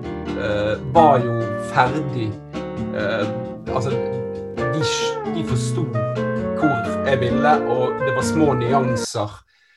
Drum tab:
HH |xxxxxxxx|xxxxxxxx|xxxxxxxx|xxxxxxxx|
SD |-r--r---|r--r--r-|-r--r---|r--r--r-|
BD |o--oo--o|o--oo--o|o--oo--o|o--oo--o|

HH |xxxxxxxx|
SD |-r--r---|
BD |o--oo--o|